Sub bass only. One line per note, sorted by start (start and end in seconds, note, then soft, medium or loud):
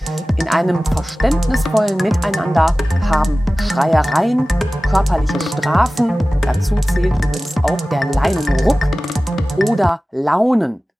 0.86 0.94 F1 loud
1.20 1.49 F1 loud
1.54 1.62 F1 loud
2.68 2.81 F1 loud
2.79 2.88 A#1 medium
2.91 2.99 F2 loud
3.02 3.65 F1 medium
4.50 4.58 G1 loud
4.84 5.13 G1 loud
5.18 5.26 G1 loud
6.31 6.44 G1 loud
6.43 6.51 C2 medium
6.54 6.63 G2 loud
6.66 7.29 G1 medium
8.13 8.22 G1 loud
8.47 8.77 G1 loud
8.81 8.90 G1 loud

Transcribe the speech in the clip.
In einem verständnisvollen Miteinander haben Schreiereien, körperliche Strafen, dazu zählt übrigens auch der Leinenruck oder Launen